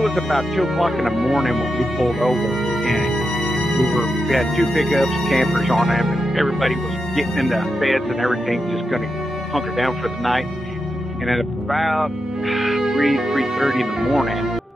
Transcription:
Already playing: grand piano D#2, viola F#4, violin D#5
0.06 grand piano D#4
0.24 grand piano F#3, viola G#4
0.42 grand piano D#4
0.58 grand piano D#2, cello F#3, viola A#4, violin C#5
0.77 grand piano F#3
0.97 grand piano A#2, viola F#4
1.15 grand piano D#4
1.31 grand piano D#2, cello F#3, violin D#5
1.54 grand piano F#3
1.74 grand piano A#2
1.94 grand piano D#4
2.11 grand piano D#2, cello G#3, viola G#4, violin B5
2.31 grand piano F4
2.49 grand piano G#3, viola A#4
2.67 grand piano F4
2.85 grand piano D#2, cello D#3, viola G#4
3.02 grand piano G#3
3.20 grand piano D#3, viola F#4
3.39 grand piano F4
3.56 grand piano D#2, cello F3, viola G#4
3.75 grand piano G#3
3.91 grand piano D#3, cello G#3, viola D#4
4.10 grand piano F4
4.27 grand piano D2, cello A#3, viola F4, violin A#5
4.48 grand piano F4
4.66 cello F3, grand piano G#3, viola G#4
4.85 grand piano F4
5.03 grand piano D2, viola F#4
5.22 grand piano G#3
5.40 grand piano D3, viola F4
5.60 grand piano F4
5.77 grand piano D2, viola A#4, violin G#5
5.97 grand piano G#3
6.15 grand piano D3, viola G#4
6.34 grand piano F4
6.51 grand piano D#2, cello F#3, viola F#4, violin A#5
6.70 grand piano F#4
6.88 cello F#3, grand piano F#3, viola F4
7.07 grand piano F#4
7.25 grand piano G#2, cello F3, viola D#4
7.45 grand piano F4
7.64 cello G#3, grand piano G#3, violin C#5
7.85 grand piano F4
8.04 grand piano A#2, cello A#3, viola D4, violin D5
8.27 grand piano F4
8.46 cello F3, grand piano G#3, viola F4
8.68 grand piano F4
8.91 grand piano D#2, cello F#3, viola F#4, violin D5
9.14 grand piano F#4
9.38 grand piano F#3
9.60 grand piano F#4
9.81 grand piano D#2, violin D#5
10.05 grand piano F#3
10.28 grand piano A#2
10.50 grand piano F#4
10.73 grand piano D#2
10.94 grand piano F#3
11.14 grand piano A#2
11.36 grand piano F#4
11.56 grand piano G#2, cello B3
12.36 grand piano D#4 G#4 B4, viola G#4, violin B4
13.15 grand piano D#4 G#4 B4, viola F#4, violin D#5
13.94 grand piano A#1, cello A#3, viola F4, violin D5
14.35 violin A#4

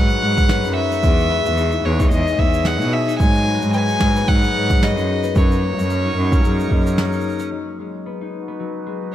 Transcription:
Already playing: cello G#2, harp F#3 G#3 B3 C#4 D#4 F#4, accordion G#3 D#4 F#4 B4, vibraphone G#4 C#5, violin F#5
0.10 shaker
0.22 cello G#2, harp G#3
0.37 kick, shaker
0.49 harp B3, vibraphone C#5, snare, shaker
0.64 cello F#2, harp D#4, shaker
0.76 violin E5
0.91 harp B3, shaker
1.03 cello E2, accordion E3, harp G#3, vibraphone G#4, kick, shaker
1.19 shaker
1.31 harp B3
1.45 cello E2, shaker
1.57 harp D#4, shaker
1.72 harp E4, shaker
1.84 cello E2, accordion G#4, vibraphone C#5, violin C#5
2.00 harp D#4, accordion D#5, kick, shaker
2.11 cello E2, harp G#3, violin D#5, shaker
2.27 shaker
2.38 cello E2, harp B3, vibraphone G#4, violin E5, kick
2.54 shaker
2.65 harp D#4, violin F#5, snare, shaker
2.80 cello B2, harp E4, shaker
2.92 violin E5
3.08 harp D#4, shaker
3.19 cello G#2, harp F#3, accordion G#3, vibraphone C#5, violin G#5, kick, shaker
3.34 accordion F#4, shaker
3.45 harp G#3, accordion B4
3.53 accordion D#4
3.62 cello G#2, shaker
3.73 harp B3, vibraphone G#4, violin G#5, shaker
3.88 harp D#4, shaker
4.00 cello G#2, kick, snare
4.16 harp B3, shaker
4.28 cello G#2, harp F#3, violin F#5, kick, shaker
4.43 shaker
4.54 cello G#2, harp G#3, vibraphone C#5
4.70 kick, shaker
4.82 harp B3, violin D#5, snare, shaker
4.96 cello F#2, harp D#4, shaker
5.09 vibraphone G#4
5.23 harp B3, shaker
5.35 cello F#2, harp F#3, accordion F#3, violin C#5, kick, shaker
5.51 shaker
5.63 harp A#3
5.78 cello F#2, accordion A#4, shaker
5.90 harp C#4, vibraphone C#5, shaker
6.05 harp D#4
6.16 cello F#2
6.32 harp C#4, accordion C#5, kick, shaker
6.44 cello F#2, harp F#3, vibraphone G#4, shaker
6.60 shaker
6.71 cello F#2, harp A#3, vibraphone D#5, kick
6.87 shaker
6.98 harp C#4, vibraphone D#4, snare, shaker
7.12 harp D#4, shaker
7.20 shaker
7.25 vibraphone C#5
7.29 shaker
7.39 harp C#4, shaker
7.52 harp F#3, accordion G#3
7.79 harp G#3
8.05 harp B3, shaker
8.21 harp D#4, accordion B4, shaker
8.24 shaker
8.27 shaker
8.40 accordion F#4
8.48 harp B3, shaker
8.60 harp F#3, shaker
8.75 shaker
8.86 harp G#3
9.01 shaker

